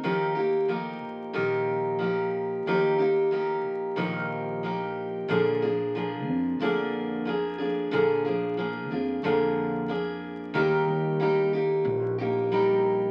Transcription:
<<
  \new Staff \with { instrumentName = "Steel-string acoustic guitar" } { \time 4/4 \key ees \major \tempo 4 = 91 <ees f bes ees' g'>8 <bes ees' g'>8 <f bes ees' g'>4 <ees f bes ees' g'>4 <f bes ees' g'>4 | <ees f bes ees' g'>8 <bes ees' g'>8 <f bes ees' g'>4 <ees f bes ees' g'>4 <f bes ees' g'>4 | <bes, d f bes d' aes'>8 <f bes d' aes'>8 <f bes d' aes'>4 <bes, d f bes d' aes'>4 <f bes d' aes'>8 <f bes d' aes'>8 | <bes, d f bes d' aes'>8 <f bes d' aes'>8 <f bes d' aes'>8 <f bes d' aes'>8 <bes, d f bes d' aes'>4 <f bes d' aes'>4 |
<ees g bes ees' g'>4 <g bes ees' g'>8 <bes ees' g'>4 <bes ees' g'>8 <g bes ees' g'>4 | }
  \new Staff \with { instrumentName = "Upright bass" } { \clef bass \time 4/4 \key ees \major ees,4. bes,,8 bes,,2 | ees,4. bes,,8 bes,,2 | bes,,4. f,8 f,2 | bes,,4. f,8 f,2 |
ees,8 ees,4. bes,,2 | }
>>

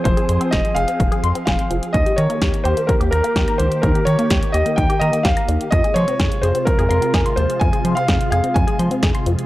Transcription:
<<
  \new Staff \with { instrumentName = "Grand piano" } { \time 4/4 \key f \minor \tempo 4 = 127 c''4 ees''8 f''4. f''4 | ees''8 des''4 c''8 bes'8 bes'4 c''8 | bes'8 des''4 ees''8 g''8 ees''8 f''4 | ees''8 des''4 c''8 bes'8 bes'4 c''8 |
aes''8. f''8. f''8 aes''4. r8 | }
  \new Staff \with { instrumentName = "Synth arpeggio sound" } { \time 4/4 \key f \minor f16 aes'16 c'''16 c'16 aes'16 r16 aes'16 c'16 f16 aes'16 c'''16 c'16 aes'16 c'''16 f16 r16 | ees16 g'16 bes''16 bes16 g'16 r16 g'16 bes16 ees16 g'16 bes''16 bes16 g'16 bes''16 ees16 r16 | ees16 g'16 bes''16 bes16 g'16 r16 g'16 bes16 ees16 g'16 bes''16 bes16 g'16 bes''16 ees16 r16 | f16 aes'16 c'''16 c'16 aes'16 r16 aes'16 c'16 f16 aes'16 c'''16 c'16 aes'16 c'''16 f16 r16 |
f16 aes'16 c'''16 c'16 aes'16 r16 aes'16 c'16 f16 aes'16 c'''16 c'16 aes'16 c'''16 f16 r16 | }
  \new Staff \with { instrumentName = "String machine" } { \time 4/4 \key f \minor <f c' aes'>1 | <ees bes g'>1~ | <ees bes g'>1 | <c aes f'>1~ |
<c aes f'>1 | }
  \new Staff \with { instrumentName = "Analog synth bass" } { \clef bass \time 4/4 \key f \minor f,,16 r16 f,16 r16 f,,16 r16 f,,16 r16 f,,16 r16 f,16 r16 f,,16 r16 f,,16 r16 | ees,16 r16 ees16 r16 ees,16 r16 ees,16 r8 ees,16 ees,16 r16 ees,16 r16 des,16 r16 | ees,16 r16 ees16 r16 ees,16 r16 ees,16 r16 ees,16 r16 ees16 r16 ees,16 r16 ees,16 r16 | f,16 r16 f16 r16 f,16 r16 f,16 r8 f,16 f,16 r16 f,16 r16 ees,16 r16 |
f,16 r16 f16 r16 f,16 r16 f,16 r16 f,16 r16 f16 r16 f,16 r16 f,16 r16 | }
  \new DrumStaff \with { instrumentName = "Drums" } \drummode { \time 4/4 <hh bd>16 hh16 hh16 hh16 <hh bd sn>16 hh16 hh16 hh16 <hh bd>16 hh16 hh16 hh16 <hh bd sn>16 hh16 hh16 hh16 | <hh bd>16 hh16 hh16 hh16 <hh bd sn>16 hh16 hh16 hh16 <hh bd>16 hh16 hh16 hh16 <hh bd sn>16 hh16 hh16 hh16 | <hh bd>16 hh16 hh16 hh16 <hh bd sn>16 hh16 hh16 hh16 <hh bd>16 hh16 hh16 hh16 <hh bd sn>16 hh16 hh16 hh16 | <hh bd>16 hh16 hh16 hh16 <hh bd sn>16 hh16 hh16 hh16 <hh bd>16 hh16 hh16 hh16 <hh bd sn>16 hh16 hh16 hh16 |
<hh bd>16 hh16 hh16 hh16 <hh bd sn>16 hh16 hh16 hh16 <hh bd>16 hh16 hh16 hh16 <hh bd sn>16 hh16 hh16 hh16 | }
>>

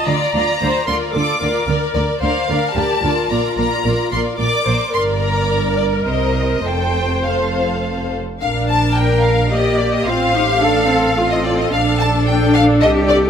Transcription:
<<
  \new Staff \with { instrumentName = "Violin section" } { \time 3/4 \key bes \major \tempo 4 = 109 bes''8 bes''4 c'''8 d'''4 | r8 d''8 f''4 a''4 | bes''8 bes''4 c'''8 d'''4 | c'''8 bes''4 d''8 ees''4 |
g''4 f''4. r8 | f''8 a''8 g''8 f''8 ees''8 d''16 ees''16 | f''2~ f''16 ees''16 d''16 ees''16 | f''8 a''8 g''8 f''8 ees''8 d''8 | }
  \new Staff \with { instrumentName = "Violin section" } { \time 3/4 \key bes \major <f' d''>8 <f' d''>8 <f' d''>8 <f' d''>8 <f' d''>8 <f' d''>8 | <bes' d''>8 <bes' d''>8 <bes' d''>8 <bes' d''>8 <bes' d''>8 <bes' d''>8 | <bes' d''>8 <bes' d''>8 <bes' d''>8 <bes' d''>8 <bes' d''>8 <bes' d''>8 | <bes' d''>2 <bes' c''>4 |
<a' c''>4 <a' c''>4. r8 | f''8 a''8 g''8 f''8 ees''8 d''16 ees''16 | f''2~ f''16 ees''16 d''16 ees''16 | f''8 a''8 g''8 f''8 ees''8 d''8 | }
  \new Staff \with { instrumentName = "Viola section" } { \time 3/4 \key bes \major << { d''4 c''8 bes'8 a'8 bes'8~ | bes'4 c''8 bes'8 g'8 f'8~ | f'2 d''8 c''8 | bes'2. |
c''2~ c''8 r8 | bes'2 d''4 | c''4 a'4 a'4~ | a'2. | } \\ { r2. | r2. | r2. | r2. |
r2. | d'2 bes4 | c'8 ees'8 d'8 c'8 c'4 | d'2. | } >> }
  \new Staff \with { instrumentName = "Cello section" } { \clef bass \time 3/4 \key bes \major d8 d8 d8 d8 d8 d8 | d8 d8 d8 d8 d8 d8 | bes,8 bes,8 bes,8 bes,8 bes,8 bes,8 | g,2 c4 |
f,2~ f,8 r8 | r4 bes'4 g'4 | f'8 g'8 a'4 f'4 | d'2 g'4 | }
  \new Staff \with { instrumentName = "Double bass section" } { \clef bass \time 3/4 \key bes \major d,8 d,8 d,8 d,8 d,8 d,8 | d,8 d,8 d,8 d,8 d,8 d,8 | bes,,8 bes,,8 bes,,8 bes,,8 bes,,8 bes,,8 | g,,2 c,4 |
f,,2~ f,,8 r8 | bes,,2. | a,,2. | bes,,2 c,4 | }
>>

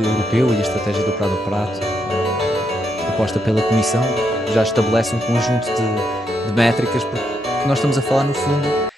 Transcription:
<<
  \new Staff \with { instrumentName = "Harpsichord" } { \time 3/4 \key d \mixolydian \tempo 4 = 101 << { d''8. e''16 d''16 c''16 d''8 b'4 | d''8 cis''16 b'16 a'16 b'16 cis''16 d''16 e''4 | cis''16 d''16 e''16 d''16 cis''8 e''8 d''8 cis''16 d''16 | dis''8 cis''8 b'8 a'8 g'16 a'16 b'8 |
cis''8 d''8 cis''4 b'8 a'8 | } \\ { d'2. | fis'4 d'4 e'4 | fis'4 e'8 cis'8 d'4 | dis'8 fis'4. e'4 |
eis'8 fis'16 gis'16 eis'8 fis'16 gis'16 a'8 fis'8 | } >> }
  \new Staff \with { instrumentName = "Harpsichord" } { \clef bass \time 3/4 \key d \mixolydian fis,16 g,16 a,16 g,16 fis,8 a,8 g,8 fis,16 g,16 | fis,8 a,8 g,8 fis,8 e,16 fis,16 g,8 | a,8. b,16 a,16 g,16 a,8 fis,4 | b,8 a,8 g,8 fis,8 e,8 g,8 |
gis,8 b,8 a,8 gis,8 fis,16 g,16 a,8 | }
>>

